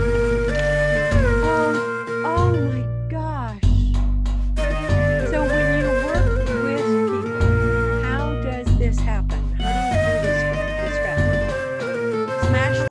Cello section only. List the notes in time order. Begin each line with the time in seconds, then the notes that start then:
Already playing: A#2
0.49 D3
1.13 A#2
2.06 A#2
4.58 D#3
4.72 D#3
4.91 D3
5.21 C3
5.35 C3
5.52 D3
5.83 C3
6.46 A#2
6.78 A2
7.06 A2
7.11 G2
7.26 A#2
9.60 F#3
9.85 F#3
9.93 D#3
10.23 D3
10.55 D#3
10.68 D#3
10.85 D3
11.41 D3
11.50 C3
11.80 A#2
11.96 A#2
12.13 A2
12.29 C3